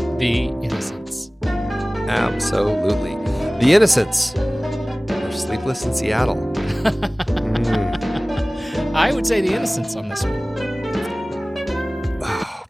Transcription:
Already playing: upright bass D2, grand piano G3 C4 E4, sitar D4
0.00 grand piano F4
0.32 upright bass B1, grand piano G3 C4 E4 G4, kick, shaker
0.70 upright bass G#1, snare, closed hi-hat
1.06 shaker
1.41 upright bass G1, grand piano A3 B3 D4 E4, kick, closed hi-hat
1.46 sitar F4
1.51 grand piano F4
1.70 sitar G4
1.79 shaker
1.94 sitar A4
2.14 upright bass G1, grand piano A#3 B3 D#4 F4, sitar B4, snare, closed hi-hat
2.42 sitar G4
2.53 shaker
2.67 sitar D#4
2.88 upright bass G1, grand piano A3 B3 D4 E4, sitar D4, kick, closed hi-hat
3.25 upright bass E1, grand piano A3 B3 D4 G4, kick, shaker
3.40 sitar E4
3.62 upright bass A#1, snare, closed hi-hat
3.89 sitar B3
3.99 shaker
4.34 upright bass A1, grand piano G3 B3 C4 D4, sitar C4, kick, closed hi-hat
4.63 sitar D4
4.72 shaker
4.87 sitar B3
5.08 upright bass D#2, grand piano F#3 G#3 C#4 F4, sitar C#4, snare, closed hi-hat
5.46 sitar A#3, shaker
5.69 muted upright bass stroke
5.80 upright bass D2, grand piano F3 G3 C4 E4, closed hi-hat
6.17 upright bass E2, grand piano D3 G3 C4 F4, kick, shaker
6.55 upright bass G#1, snare, closed hi-hat
6.91 shaker
7.27 upright bass G1, grand piano F3 A3 B3 D4, kick, closed hi-hat
7.64 sitar F4, closed hi-hat, shaker
8.00 upright bass G1, grand piano F3 A#3 B3 D#4, snare, closed hi-hat
8.29 sitar C#4
8.37 kick, shaker
8.62 muted upright bass stroke
8.72 upright bass G1, grand piano E3 A3 B3 D4, closed hi-hat
8.77 sitar D4
9.09 grand piano E3 A3 B3 E4, closed hi-hat, shaker
9.35 muted upright bass stroke
9.47 upright bass A#1, snare, closed hi-hat
9.52 sitar E4
9.84 shaker
10.11 sitar G4
10.19 upright bass A1, grand piano G3 B3 C4 D4, kick, closed hi-hat
10.24 sitar A4
10.56 grand piano G3 B3 C4 D4, sitar B4 C5, shaker
10.84 sitar A4
10.92 upright bass D#2, grand piano F#3 G#3 C#4 F4, sitar A#4, snare, closed hi-hat
11.29 grand piano F#3 G#3 C#4 G#4, shaker
11.44 sitar G#4
11.56 sitar C#5
11.66 upright bass D2, grand piano G3 C4 E4 F4, sitar C5, closed hi-hat
12.04 kick, shaker
12.27 sitar A4, muted upright bass stroke
12.40 closed hi-hat

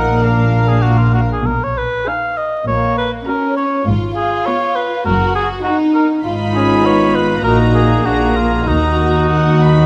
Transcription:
Already playing: double bass section A#1, cello section A#2, violin section A#3 F#5, viola section D#4 A#4, cor anglais A#4
0.22 viola section D4 A#4, violin section F5
0.68 cor anglais G#4
0.82 cor anglais F#4
0.98 cor anglais F4
1.14 cor anglais F#4
1.32 cor anglais G#4
1.44 double bass section B1, cello section B2, cor anglais A#4
1.64 cor anglais C#5
1.78 cor anglais B4
2.06 viola section D#4 G#4, cor anglais F5, violin section G#5
2.37 cor anglais D#5
2.66 double bass section A#1, cello section A#2, violin section A#3, cor anglais C#5
2.98 cor anglais B4
3.27 violin section C#4 A#5, viola section C#4 F#4, cor anglais A#4
3.57 cor anglais C#5
3.87 double bass section G#1, cello section G#2, violin section F4
4.16 violin section F4, cor anglais G#4
4.46 viola section B3 F4, cor anglais C#5, violin section B5
4.75 cor anglais B4
5.05 double bass section F#1, cello section F#2, violin section F#4, cor anglais A#4
5.35 cor anglais G#4
5.63 violin section D#4 A#5, viola section D#4 F#4, cor anglais F#4
5.94 cor anglais A#4
6.24 double bass section G#1, cello section G#2, viola section D#4 F4, violin section F4 B5
6.55 violin section C#4, cor anglais G#4
6.84 violin section B3, cor anglais C#5
7.15 cor anglais B4
7.43 double bass section A#1, cello section A#2, violin section A#3 A#5, viola section D#4 F#4, cor anglais A#4
7.74 cor anglais G#4
8.04 double bass section A#1, cello section A#2, viola section D4 G#4, cor anglais F#4, violin section A#5
8.37 cor anglais F4
8.66 double bass section D#2, cello section D#3, cor anglais D#4, viola section D#4 F#4, violin section F#4 A#5
9.31 violin section F#5
9.62 violin section B5

